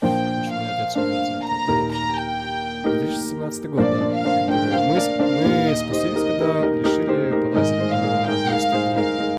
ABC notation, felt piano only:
X:1
M:4/4
L:1/8
Q:1/4=128
K:Eb
V:1 name="Felt piano"
[DBc]3 z [DBc]3 [EGB]- | [EGB]2 z2 [EGB]3 z | [DBc] [DBc] [DBc] [DBc] [DBc] [DBd] [DBc] [EGB]- | [EGB] [EGc] [EGB] [EGB] [EGB] [EGB] [EGc] [EGB] |
[EAB] [EAc] [EAB] [EAB] [EAB] [EAc] [EAB] [EAB] |]
V:2 name="Felt piano" clef=bass
[B,,F,]6- [B,,F,] [E,,B,,]- | [E,,B,,]6- [E,,B,,] z | [B,,F,]6- [B,,F,] [E,,B,,]- | [E,,B,,]6- [E,,B,,] z |
[A,,E,]8 |]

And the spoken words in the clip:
потому что меня отец убьет за это, в общем. 2017 год, да, как Ну, бы, мы, мы спустились, когда решили полазить на одну из трибун.